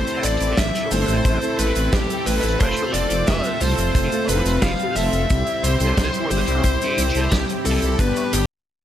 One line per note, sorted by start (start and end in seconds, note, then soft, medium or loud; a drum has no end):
0.00 0.37 A3 medium
0.00 0.37 C4 medium
0.00 7.95 C4 medium
0.00 0.37 E4 medium
0.00 2.57 E4 medium
0.00 0.37 A4 medium
0.00 5.26 A4 medium
0.00 0.24 C5 loud
0.00 0.25 C6 loud
0.07 closed hi-hat soft
0.07 shaker soft
0.23 0.37 A1 loud
0.23 0.59 D5 loud
0.23 0.59 D6 loud
0.23 closed hi-hat loud
0.23 shaker medium
0.40 0.54 A1 medium
0.40 0.54 A3 medium
0.40 0.54 C4 medium
0.40 0.54 E4 medium
0.40 0.54 B4 medium
0.40 closed hi-hat medium
0.40 shaker medium
0.57 0.71 A1 loud
0.57 0.93 E5 loud
0.57 0.93 E6 loud
0.57 kick loud
0.57 snare loud
0.57 closed hi-hat medium
0.57 shaker medium
0.75 closed hi-hat soft
0.75 shaker soft
0.91 1.05 G1 loud
0.91 1.38 A3 medium
0.91 1.38 C4 medium
0.91 1.38 E4 medium
0.91 1.38 A4 loud
0.91 1.55 C5 loud
0.91 1.55 C6 loud
0.91 open hi-hat medium
0.91 shaker medium
1.08 1.21 A1 medium
1.08 closed hi-hat medium
1.08 shaker soft
1.25 1.38 A1 loud
1.25 kick loud
1.25 closed hi-hat medium
1.25 shaker medium
1.42 1.72 A3 medium
1.42 1.72 C4 medium
1.42 1.72 E4 medium
1.42 1.72 A4 loud
1.42 closed hi-hat soft
1.42 shaker soft
1.59 1.72 A1 loud
1.59 1.94 B4 loud
1.59 1.94 B5 loud
1.59 closed hi-hat medium
1.59 shaker medium
1.75 1.89 A1 medium
1.75 1.89 A3 loud
1.75 1.89 C4 medium
1.75 1.89 E4 medium
1.75 1.89 B4 loud
1.75 closed hi-hat medium
1.75 shaker soft
1.92 2.06 A1 loud
1.92 2.27 G4 medium
1.92 2.27 G5 loud
1.92 kick loud
1.92 snare loud
1.92 closed hi-hat medium
1.92 shaker medium
2.10 closed hi-hat soft
2.10 shaker soft
2.26 2.39 A1 medium
2.26 2.56 A3 medium
2.26 2.56 C4 medium
2.26 2.56 E4 medium
2.26 2.56 A4 loud
2.26 2.60 B4 loud
2.26 2.61 B5 loud
2.26 open hi-hat medium
2.26 shaker medium
2.43 2.56 A1 medium
2.43 closed hi-hat medium
2.43 shaker soft
2.60 2.73 F1 loud
2.60 3.07 A3 medium
2.60 3.07 C4 medium
2.60 3.07 F4 medium
2.60 5.27 F4 medium
2.60 3.07 A4 medium
2.60 2.93 C5 loud
2.60 2.95 C6 loud
2.60 kick loud
2.60 closed hi-hat medium
2.60 shaker medium
2.77 closed hi-hat soft
2.77 shaker soft
2.93 3.07 F1 loud
2.93 3.28 D5 loud
2.93 3.29 D6 loud
2.93 closed hi-hat medium
2.93 shaker medium
3.10 3.24 F1 medium
3.10 3.24 A3 medium
3.10 3.24 C4 medium
3.10 3.24 F4 medium
3.10 3.24 C5 medium
3.10 closed hi-hat medium
3.10 shaker medium
3.27 3.41 F1 loud
3.27 3.62 E5 loud
3.27 3.62 E6 loud
3.27 kick loud
3.27 snare loud
3.27 closed hi-hat medium
3.27 shaker medium
3.44 closed hi-hat soft
3.44 shaker soft
3.61 3.74 C2 loud
3.61 4.08 A3 medium
3.61 4.08 C4 medium
3.61 4.08 F4 medium
3.61 4.08 A4 loud
3.61 4.29 C5 loud
3.61 4.31 C6 loud
3.61 open hi-hat medium
3.61 shaker medium
3.78 3.91 F1 medium
3.78 closed hi-hat medium
3.78 shaker soft
3.95 4.08 F1 loud
3.95 kick loud
3.95 closed hi-hat medium
3.95 shaker medium
4.12 4.41 A3 medium
4.12 4.41 C4 medium
4.12 4.41 F4 medium
4.12 4.41 A4 loud
4.12 closed hi-hat soft
4.12 shaker medium
4.28 4.42 F1 loud
4.28 4.60 B4 loud
4.28 4.60 B5 loud
4.28 closed hi-hat loud
4.28 shaker medium
4.45 4.58 F1 medium
4.45 4.59 A3 loud
4.45 4.59 C4 medium
4.45 4.59 F4 medium
4.45 4.59 C5 loud
4.45 closed hi-hat medium
4.45 shaker soft
4.62 4.75 F1 loud
4.62 4.96 F5 loud
4.62 4.97 F6 loud
4.62 kick loud
4.62 snare loud
4.62 closed hi-hat medium
4.62 shaker medium
4.79 closed hi-hat soft
4.79 shaker soft
4.96 5.09 F1 medium
4.96 5.26 A3 medium
4.96 5.26 C4 medium
4.96 5.26 F4 medium
4.96 5.26 A4 loud
4.96 5.66 E5 loud
4.96 5.66 E6 loud
4.96 open hi-hat medium
4.96 shaker medium
5.13 5.26 F1 medium
5.13 closed hi-hat medium
5.13 shaker soft
5.30 5.43 C2 loud
5.30 5.76 G3 medium
5.30 5.76 C4 medium
5.30 7.97 E4 medium
5.30 5.76 E4 medium
5.30 5.76 G4 medium
5.30 8.46 G4 medium
5.30 kick loud
5.30 closed hi-hat medium
5.30 shaker medium
5.47 closed hi-hat soft
5.47 shaker soft
5.63 5.76 C2 loud
5.63 6.27 C5 loud
5.63 6.27 C6 loud
5.63 closed hi-hat medium
5.63 shaker medium
5.80 5.93 C2 medium
5.80 5.93 G3 medium
5.80 5.93 C4 medium
5.80 5.93 E4 medium
5.80 5.93 A4 medium
5.80 closed hi-hat medium
5.80 shaker medium
5.97 6.10 C2 loud
5.97 kick loud
5.97 snare loud
5.97 closed hi-hat medium
5.97 shaker medium
6.14 closed hi-hat soft
6.14 shaker soft
6.31 6.44 G1 medium
6.31 6.77 G3 medium
6.31 6.77 C4 medium
6.31 6.77 E4 medium
6.31 6.77 G4 loud
6.31 7.28 C5 loud
6.31 7.28 C6 loud
6.31 open hi-hat medium
6.31 shaker medium
6.48 6.61 C2 medium
6.48 closed hi-hat medium
6.48 shaker soft
6.64 6.77 C2 loud
6.64 kick loud
6.64 closed hi-hat medium
6.64 shaker medium
6.81 7.11 G3 medium
6.81 7.11 C4 medium
6.81 7.11 E4 medium
6.81 7.11 G4 loud
6.81 closed hi-hat soft
6.81 shaker soft
6.98 7.11 C2 medium
6.98 closed hi-hat loud
6.98 shaker medium
7.15 7.28 C2 medium
7.15 7.28 G3 loud
7.15 7.28 C4 medium
7.15 7.28 E4 medium
7.15 7.28 A4 loud
7.15 closed hi-hat medium
7.15 shaker soft
7.32 7.45 C2 loud
7.32 7.41 G4 loud
7.32 7.46 G5 loud
7.32 kick loud
7.32 snare loud
7.32 closed hi-hat medium
7.32 shaker medium
7.49 closed hi-hat soft
7.49 shaker medium
7.65 7.79 C2 medium
7.65 7.95 G3 medium
7.65 7.95 C4 medium
7.65 7.95 E4 medium
7.65 7.95 G4 loud
7.65 8.00 A4 loud
7.65 8.01 A5 medium
7.65 open hi-hat medium
7.65 shaker medium
7.82 7.96 C2 medium
7.82 closed hi-hat medium
7.82 shaker medium
7.99 8.12 G1 loud
7.99 8.46 G3 medium
7.99 8.46 B3 medium
7.99 8.46 D4 medium
7.99 8.46 G4 medium
7.99 8.34 B4 loud
7.99 8.34 B5 loud
7.99 kick loud
7.99 closed hi-hat medium
7.99 shaker medium
8.16 closed hi-hat soft
8.16 shaker soft
8.33 8.46 G1 loud
8.33 8.46 G4 loud
8.33 8.46 G5 loud
8.33 closed hi-hat loud
8.33 shaker medium